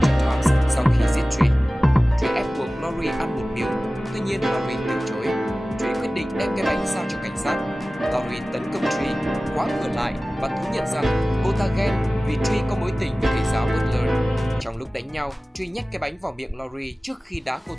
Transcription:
Already playing: string section C3 G3 A#3 C4, grand piano A#3 D4 D#4 G4 A4 C#5 D5
0.02 log drum bass C2, grand piano A#3 D4 D#4 G4 A#4
0.44 log drum bass C2, grand piano A#3 D4 D#4 G4 C5
0.86 log drum bass A#1
0.99 grand piano A#3 D4 D#4 G4 A#4
1.41 log drum bass C2
1.68 grand piano A#4 G5
1.83 log drum bass C2, grand piano C5 A5
1.96 log drum bass A#1
2.11 grand piano D5 A#5
2.22 string section C3 G3 A3, grand piano A3 C4 E4 G4 B4
3.04 grand piano A3 C4 E4 G4 A4
3.59 grand piano A3 C4 E4 G4 B4
4.42 grand piano A3 C4 E4 G4 B4
4.85 grand piano A3 C4 E4 G4 C5
5.24 grand piano A3 C4 E4 G4 A4
5.80 grand piano A3 C4 E4 G4 B4
6.35 grand piano A3 C4 E4 G4 B4
6.62 string section C3 D#3 A#3, grand piano A#3 D4 D#4 G4 C5
7.45 grand piano A#3 D4 D#4 G4 C5
8.00 grand piano A#3 D#4 G4 D5 D#5
8.82 grand piano A#3 D4 D#4 G4 C5
9.25 grand piano A#3 D4 D#4 G4 C5
9.65 grand piano A#3 D4 D#4 G4 D5
10.22 grand piano A5
10.37 grand piano A#4 G5
10.49 grand piano C5 G5 A5
10.64 grand piano D5 A#5
10.77 grand piano A#4 D#5 G5
10.92 grand piano G4 D#5
11.02 fretless electric bass A1, grand piano A3 C4 E4 G4 B4, string section A3
11.85 grand piano A3 C4 E4 G4 A4
12.40 grand piano A3 C4 E4 G4 B4
13.23 fretless electric bass A1, grand piano A3 C4 E4 G4 C5, string section C4
13.65 grand piano A3 C4 E4 G4 A4
14.05 grand piano A3 B3 E4 G4 B4
14.13 grand piano C4

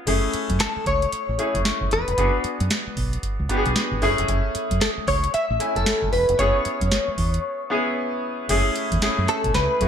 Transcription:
0.07 fingered electric bass F#1, grand piano A3 C#4 E4 G#4, kick, closed hi-hat, crash
0.33 muted fingered electric bass stroke, closed hi-hat
0.50 fingered electric bass F#2, kick, closed hi-hat
0.60 clean electric guitar A4, snare, closed hi-hat
0.76 muted fingered electric bass stroke
0.86 fingered electric bass C#2, clean electric guitar C#5, kick, closed hi-hat
1.02 closed hi-hat
1.12 muted fingered electric bass stroke, closed hi-hat
1.29 fingered electric bass A1
1.38 grand piano A3 C#4 E4 G#4, closed hi-hat
1.55 fingered electric bass F#1, kick, closed hi-hat
1.65 snare, closed hi-hat
1.81 fingered electric bass F#1, kick
1.91 fingered electric bass E1, clean electric guitar B4, closed hi-hat
2.08 fingered electric bass F1, closed hi-hat
2.18 fingered electric bass F#1, grand piano B3 D4 F#4 G#4, kick, closed hi-hat
2.44 muted fingered electric bass stroke, closed hi-hat
2.60 fingered electric bass F#2, closed hi-hat
2.70 snare, closed hi-hat
2.87 muted fingered electric bass stroke
2.97 fingered electric bass B1, kick, open hi-hat
3.13 closed hi-hat
3.23 muted fingered electric bass stroke, kick, closed hi-hat
3.39 fingered electric bass C#2
3.49 grand piano B3 D4 F#4 G4, kick, closed hi-hat
3.57 grand piano G#4
3.66 fingered electric bass B1, closed hi-hat
3.76 snare, closed hi-hat
3.92 fingered electric bass G#1, kick
4.02 fingered electric bass F#1, grand piano A3 C#4 E4 G#4, open hi-hat
4.18 fingered electric bass F1, closed hi-hat
4.28 fingered electric bass F#1, kick, closed hi-hat
4.55 muted fingered electric bass stroke, closed hi-hat
4.71 fingered electric bass F#2, kick, closed hi-hat
4.81 clean electric guitar A4, snare, closed hi-hat
4.98 muted fingered electric bass stroke
5.07 fingered electric bass C#2, clean electric guitar C#5, kick, open hi-hat
5.24 closed hi-hat
5.34 clean electric guitar E5, muted fingered electric bass stroke, closed hi-hat
5.50 fingered electric bass A1
5.60 grand piano A3 C#4 E4 G#5, closed hi-hat
5.76 fingered electric bass F#1, clean electric guitar A4, kick, closed hi-hat
5.86 snare, closed hi-hat
6.02 fingered electric bass F#1, kick
6.13 fingered electric bass E1, clean electric guitar B4, open hi-hat
6.29 fingered electric bass F1, closed hi-hat
6.39 fingered electric bass F#1, grand piano B3 C#4 E4 G#4, clean electric guitar C#5, kick, closed hi-hat
6.65 muted fingered electric bass stroke, closed hi-hat
6.81 fingered electric bass F#2, kick, closed hi-hat
6.91 snare, closed hi-hat
7.08 muted fingered electric bass stroke
7.18 fingered electric bass E2, kick, open hi-hat
7.34 closed hi-hat
7.70 grand piano B3 C#4 E4 G#4
8.49 fingered electric bass F#1, grand piano A3 C#4 E4 G#4, kick, closed hi-hat, crash
8.75 closed hi-hat
8.92 fingered electric bass E2, kick, closed hi-hat
9.02 grand piano A3 C#4 E4 G#4, snare, closed hi-hat
9.18 fingered electric bass F#2
9.28 clean electric guitar A4, closed hi-hat
9.44 fingered electric bass B1, kick, closed hi-hat
9.54 fingered electric bass C#2, clean electric guitar B4, snare, closed hi-hat
9.81 fingered electric bass F#2, grand piano A3 C#4 E4 F#4, kick, closed hi-hat

